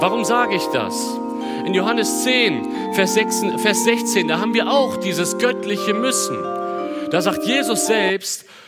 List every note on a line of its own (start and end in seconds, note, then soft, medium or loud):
0.00 0.69 C#4 medium
0.00 0.21 D#4 medium
0.00 0.04 F4 medium
0.00 0.76 G4 medium
0.00 0.40 A#4 medium
0.00 0.75 D#5 medium
0.00 0.76 F5 medium
0.00 0.75 G5 loud
0.00 0.39 A#5 loud
0.00 0.38 C6 loud
0.04 0.32 F4 medium
0.04 0.37 C5 medium
0.21 0.49 D#4 medium
0.39 0.66 F4 medium
0.39 1.37 A#4 medium
0.39 1.41 A#5 loud
0.56 0.73 D#4 medium
0.73 2.72 A#3 medium
0.90 1.17 C4 medium
1.07 1.34 D#4 medium
1.24 1.51 C4 medium
1.41 1.68 D#4 medium
1.41 1.73 G4 medium
1.41 1.75 G5 loud
1.58 1.85 C4 medium
1.75 2.02 D#4 medium
1.75 2.39 F4 medium
1.75 2.43 F5 medium
1.91 2.18 C4 medium
2.08 2.35 D#4 medium
2.26 2.52 C4 medium
2.41 2.69 D#4 medium
2.59 2.76 C4 medium
2.75 3.73 G3 medium
2.75 3.72 A4 medium
2.75 3.76 A5 loud
2.92 3.19 A#3 medium
3.09 3.36 F4 medium
3.25 3.52 A#3 medium
3.41 3.68 F4 medium
3.58 3.74 A#3 medium
3.76 4.73 A#3 medium
3.76 4.72 A#4 medium
3.76 4.76 A#5 loud
3.92 4.19 D4 medium
4.07 4.35 G#4 medium
4.25 4.52 D4 medium
4.42 4.69 G#4 medium
4.58 4.75 D4 medium
4.74 6.75 G3 medium
4.74 5.74 C5 medium
4.74 5.77 C6 loud
4.91 5.19 F4 medium
5.08 5.36 G4 medium
5.24 5.53 F4 medium
5.42 5.70 G4 medium
5.60 5.87 F4 medium
5.76 6.04 G4 medium
5.76 6.41 D5 medium
5.76 6.45 D6 loud
5.94 6.21 F4 medium
6.11 6.38 G4 medium
6.28 6.44 F4 medium
6.44 6.60 F4 medium
6.44 6.72 G4 medium
6.44 6.79 F5 medium
6.61 6.79 F4 medium
6.78 7.12 D4 medium
6.78 6.95 D#4 medium
6.78 7.14 D5 medium
6.96 7.14 D#4 medium
7.14 7.32 D#4 medium
7.14 7.42 G4 medium
7.14 7.50 D#5 medium
7.33 7.61 D#4 medium
7.49 7.84 F4 medium
7.49 7.78 G4 medium
7.49 7.85 F5 loud
7.67 7.96 D#4 medium
7.85 8.10 G4 medium
7.85 8.10 A4 medium
7.85 8.10 A5 loud
8.04 8.10 D#4 medium